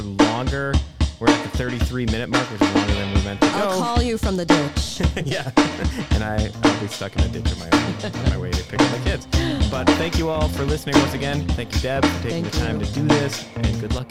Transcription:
0.19 snare, clap, closed hi-hat, tambourine
0.47 kick, closed hi-hat, tambourine
0.74 kick, closed hi-hat, tambourine
1.01 kick, closed hi-hat, tambourine
1.27 snare, clap, closed hi-hat, tambourine
1.40 snare
1.53 kick, closed hi-hat, tambourine
1.68 snare
1.80 kick, closed hi-hat, tambourine
2.07 kick, closed hi-hat, tambourine
2.35 snare, clap, tambourine
2.61 snare, tambourine
2.75 snare
2.88 kick, tambourine, crash
3.15 kick, closed hi-hat, tambourine
3.42 snare, clap, closed hi-hat, tambourine
3.55 snare
3.69 closed hi-hat, tambourine
3.83 snare
3.95 kick, closed hi-hat, tambourine
4.23 kick, closed hi-hat, tambourine
4.49 snare, clap, closed hi-hat, tambourine
4.77 kick, open hi-hat, tambourine
5.03 kick, closed hi-hat, tambourine
5.31 closed hi-hat, tambourine
5.57 snare, clap, closed hi-hat, tambourine
5.70 snare
5.84 kick, closed hi-hat, tambourine
5.99 snare
6.11 kick, closed hi-hat, tambourine
6.38 kick, closed hi-hat, tambourine
6.63 snare, clap, closed hi-hat, tambourine
6.91 closed hi-hat, tambourine
7.18 kick, closed hi-hat, tambourine
7.45 kick, closed hi-hat, tambourine
7.72 snare, clap, closed hi-hat, tambourine
7.86 snare
7.99 closed hi-hat, tambourine
8.14 snare
8.26 kick, closed hi-hat, tambourine
8.53 kick, closed hi-hat, tambourine
8.79 snare, clap, closed hi-hat, tambourine
9.06 kick, closed hi-hat, tambourine
9.33 kick, closed hi-hat, tambourine
9.60 kick, closed hi-hat, tambourine
9.87 snare, clap, closed hi-hat, tambourine
10.00 snare
10.14 kick, closed hi-hat, tambourine
10.41 kick, closed hi-hat, tambourine
10.56 snare
10.68 kick, closed hi-hat, tambourine
10.94 snare, clap, closed hi-hat, tambourine
11.22 closed hi-hat, tambourine
11.49 kick, closed hi-hat, tambourine
11.75 kick, closed hi-hat, tambourine
12.03 snare, clap, closed hi-hat, tambourine
12.29 closed hi-hat, tambourine
12.43 snare
12.55 kick, closed hi-hat, tambourine
12.83 kick, closed hi-hat, tambourine
13.09 snare, clap, closed hi-hat, tambourine
13.37 closed hi-hat, tambourine
13.64 kick, closed hi-hat, tambourine
13.90 kick, closed hi-hat, tambourine

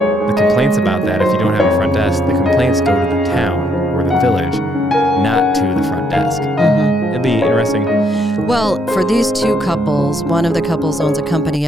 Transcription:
Already playing: D#2 D#3 F#3 G#3 C5 C#5
0.00 G#4
0.20 G#3
0.37 G#4 D#5
0.61 G#3
0.82 F#3
1.03 D#3
1.20 F#3 C5
1.44 D#3
1.60 F2 C#5
1.84 C#3
2.05 F3
2.27 C#4
2.46 G#4 D#5
2.69 C#4
2.86 G#4 F5
3.11 C#4
3.32 F3
3.53 C#3
3.73 F3
3.94 C#3
4.10 F#2 F#5
4.33 C#3
4.53 D#3
4.74 C#4
4.91 A#4 G#5
5.17 C#4
5.33 A#4 F#5
5.55 C#4
5.76 D#3
5.96 C#3
6.13 D#3 F5
6.40 C#3
6.57 G#2 D#5
6.81 G#3
7.02 F3
7.23 C#4
7.42 G#4 C#5
7.67 C#4
7.87 G#2 D#5
8.14 G#3
8.38 D#3
8.64 C4
8.88 G#4 C5
9.16 C4
9.41 C#2 C5
9.72 G#2
9.98 F3
10.25 C#4
10.50 G#4
10.78 C#4
11.00 G#4 C#5
11.30 C#4

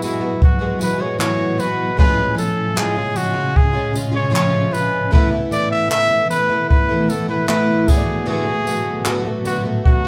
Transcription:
Already playing: A2 F#3 A3 B3 E4 G#4 F#5 G#5
0.02 E3 G#3 B3 E4 F#4, tambourine
0.20 G#3 B3 F#4
0.42 F#4, kick
0.59 G#3 B3 F#4
0.79 E3 G#3 B3 F#4 B4, tambourine
0.98 G#3 B3 F#4 C#5
1.19 A2 E3 G#3 B3 F#4 C#5, clap
1.57 E3 G#3 B3 F#4 B4, tambourine
1.97 A2 C#3 F3 G#3 C#4 F4 B4 G#5, kick
2.02 F5
2.17 G#3 C#4 F4
2.35 F3 C#4 F4 A4, tambourine
2.75 A2 F3 G#3 C#4 F4 G#4, clap
2.95 G#3 C#4 F4
3.14 F3 G#3 C#4 F4 F#4, tambourine
3.34 G#3 C#4 F4
3.56 G#4, kick
3.73 G#3 C#4 F4
3.93 F3 G#3 C#4 F4, tambourine
4.12 G#3 C#4 F4 C#5
4.30 A2 F3 G#3 C#4 F4
4.35 C#5, clap
4.71 F3 G#3 C#4 F4 B4, tambourine
5.11 A2 E3 A3 B3 E4 A4 B4, kick
5.16 E5
5.31 A3 B3 E4
5.51 E3 A3 B3 E4 D5, tambourine
5.71 E5
5.89 A2 E3 A3 B3 E4 E5, clap
6.10 A3 B3 E4
6.30 E3 A3 B3 E4 B4, tambourine
6.49 A3 B3 E4
6.69 B4, kick
6.89 A3 B3 E4
7.08 E3 A3 B3 E4 A4, tambourine
7.29 A3 B3 E4 B4
7.47 A2 E3 A3 B3 E4 B4, clap
7.86 A2 D3 F#3 A3 B3 F#4 G#4, kick, tambourine, crash
7.90 C#5
7.97 D5
8.26 A2 D3 A3 B3 F#4 G#4
8.46 A3 B3 F#4
8.64 D3 A3 B3 F#4, tambourine
9.04 A2 D3 A3 B3 F#4, clap
9.24 A3 B3 F#4
9.45 D3 A3 B3 D4 F#4, tambourine
9.63 A3 B3 F#4
9.85 F#4, kick

